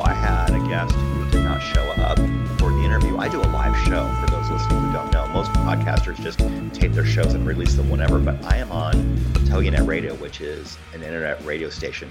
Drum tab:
HH |-x-x-x-x|-x-x-x-x|-x-x-x-x|
SD |--r---r-|--r---r-|--r---r-|
BD |oooooooo|oooooooo|oooooooo|